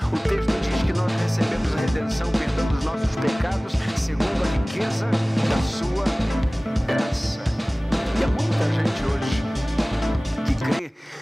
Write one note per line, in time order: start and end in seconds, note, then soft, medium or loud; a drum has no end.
0.00 0.14 A2 loud
0.00 10.79 C3 medium
0.00 10.79 E3 medium
0.00 5.58 A3 medium
0.00 kick loud
0.00 closed hi-hat medium
0.14 snare soft
0.25 0.54 A1 loud
0.25 0.33 A4 medium
0.25 kick loud
0.25 closed hi-hat medium
0.38 0.44 A4 medium
0.48 0.94 G2 medium
0.48 snare loud
0.48 closed hi-hat medium
0.61 0.89 A1 loud
0.61 snare soft
0.71 1.74 A3 medium
0.71 1.74 C4 medium
0.71 1.74 E4 medium
0.71 snare soft
0.71 closed hi-hat medium
0.84 kick loud
0.95 1.47 A2 loud
0.95 closed hi-hat medium
1.08 1.17 A2 medium
1.08 snare soft
1.18 1.40 E3 loud
1.18 closed hi-hat medium
1.41 1.64 G2 medium
1.41 snare loud
1.41 open hi-hat medium
1.54 1.61 E1 loud
1.64 1.73 A1 loud
1.64 1.75 G2 loud
1.64 kick loud
1.64 closed hi-hat medium
1.77 1.87 C3 medium
1.77 1.84 A3 medium
1.77 1.84 C4 medium
1.77 1.84 G4 loud
1.77 closed hi-hat soft
1.88 1.96 A1 loud
1.88 1.99 A2 loud
1.88 kick loud
1.88 closed hi-hat medium
2.01 2.11 A3 loud
2.11 2.40 A1 loud
2.11 2.17 C3 medium
2.11 closed hi-hat medium
2.24 closed hi-hat soft
2.34 snare loud
2.34 closed hi-hat medium
2.47 2.75 A1 loud
2.47 2.52 A2 loud
2.47 snare medium
2.58 2.68 A3 medium
2.58 2.66 A3 medium
2.58 2.66 C4 medium
2.58 2.66 E4 medium
2.58 closed hi-hat medium
2.70 kick loud
2.81 2.89 A1 loud
2.81 closed hi-hat medium
2.94 3.04 A3 loud
3.04 3.12 E1 medium
3.04 3.16 A2 medium
3.04 kick loud
3.04 closed hi-hat medium
3.17 3.25 C3 medium
3.17 3.24 A3 medium
3.17 3.24 C4 medium
3.17 3.24 E4 medium
3.27 3.34 A3 medium
3.27 snare loud
3.27 closed hi-hat medium
3.40 kick medium
3.51 3.59 C2 medium
3.51 3.63 A2 medium
3.51 closed hi-hat medium
3.74 3.86 A2 loud
3.74 kick loud
3.74 closed hi-hat loud
3.88 snare medium
3.97 4.26 A1 loud
3.97 kick medium
3.97 closed hi-hat medium
4.20 4.66 G2 medium
4.20 snare loud
4.20 closed hi-hat loud
4.33 4.61 A1 loud
4.33 snare soft
4.44 5.46 A3 medium
4.44 5.46 C4 medium
4.44 5.46 E4 medium
4.44 snare soft
4.44 closed hi-hat medium
4.56 kick loud
4.67 closed hi-hat medium
4.80 4.89 A2 medium
4.80 snare soft
4.90 5.51 A2 medium
4.90 5.02 A2 medium
4.90 closed hi-hat medium
5.13 5.24 A2 loud
5.13 snare loud
5.13 open hi-hat medium
5.37 5.48 D3 medium
5.37 snare medium
5.37 closed hi-hat medium
5.43 snare medium
5.43 closed hi-hat medium
5.49 5.56 E1 loud
5.49 5.59 A2 medium
5.49 5.56 A3 medium
5.49 5.56 C4 medium
5.49 5.56 G4 loud
5.49 snare medium
5.49 closed hi-hat medium
5.55 snare medium
5.55 closed hi-hat medium
5.59 5.68 A1 loud
5.59 5.71 A2 loud
5.59 10.79 D4 medium
5.59 kick loud
5.59 closed hi-hat medium
5.73 5.83 A3 loud
5.83 6.12 A1 medium
5.83 5.89 C3 medium
5.83 closed hi-hat medium
5.95 closed hi-hat soft
6.06 snare loud
6.06 closed hi-hat loud
6.19 6.47 A1 loud
6.19 6.24 A2 loud
6.19 snare medium
6.30 6.40 A3 medium
6.30 6.38 A3 medium
6.30 6.38 C4 medium
6.30 6.38 E4 medium
6.30 closed hi-hat medium
6.43 kick loud
6.53 6.61 A1 loud
6.53 closed hi-hat medium
6.66 6.76 A3 loud
6.76 6.84 E1 medium
6.76 6.88 A2 medium
6.76 kick loud
6.76 closed hi-hat medium
6.89 6.97 C3 medium
6.89 6.96 A3 medium
6.89 6.96 C4 medium
6.89 6.96 E4 medium
6.89 7.01 D5 medium
6.98 7.06 A3 medium
6.98 snare loud
6.98 closed hi-hat loud
7.12 kick medium
7.22 7.31 C2 loud
7.22 7.35 A2 medium
7.22 closed hi-hat medium
7.46 7.58 A2 loud
7.46 kick loud
7.46 closed hi-hat medium
7.58 snare soft
7.68 7.97 A1 medium
7.68 kick medium
7.68 closed hi-hat medium
7.92 8.38 G2 medium
7.92 snare loud
7.92 closed hi-hat medium
8.05 8.33 A1 loud
8.05 snare soft
8.15 9.18 A3 medium
8.15 9.18 C4 medium
8.15 9.18 E4 medium
8.15 snare soft
8.15 closed hi-hat medium
8.28 kick loud
8.39 8.91 A2 loud
8.39 closed hi-hat loud
8.51 8.61 A2 medium
8.51 snare soft
8.61 8.84 E3 loud
8.61 closed hi-hat medium
8.85 9.08 G2 medium
8.85 snare loud
8.85 open hi-hat medium
8.98 9.05 E1 loud
9.08 9.17 A1 loud
9.08 9.19 G2 loud
9.08 kick loud
9.08 closed hi-hat medium
9.22 9.31 C3 medium
9.22 9.28 A3 medium
9.22 9.28 C4 medium
9.22 9.28 G4 loud
9.22 closed hi-hat soft
9.32 9.40 A1 loud
9.32 9.43 A2 loud
9.32 kick loud
9.32 closed hi-hat medium
9.45 9.54 A3 loud
9.55 9.84 A1 medium
9.55 9.61 C3 medium
9.55 closed hi-hat medium
9.68 closed hi-hat soft
9.78 snare loud
9.78 closed hi-hat loud
9.91 10.19 A1 loud
9.91 9.96 A2 loud
9.91 snare soft
10.02 10.12 A3 medium
10.02 10.10 A3 medium
10.02 10.10 C4 medium
10.02 10.10 E4 medium
10.02 closed hi-hat medium
10.15 kick medium
10.25 10.33 A1 loud
10.25 closed hi-hat medium
10.38 10.48 A3 loud
10.48 10.57 E1 medium
10.48 10.60 A2 medium
10.48 kick medium
10.48 closed hi-hat medium
10.61 10.69 C3 medium
10.61 10.68 A3 medium
10.61 10.68 C4 medium
10.61 10.68 E4 medium
10.71 10.78 A3 medium
10.71 snare loud
10.71 closed hi-hat medium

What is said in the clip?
O texto diz que nós recebemos a redenção, o perdão dos nossos pecados, segundo a riqueza da sua graça. E há muita gente hoje que crê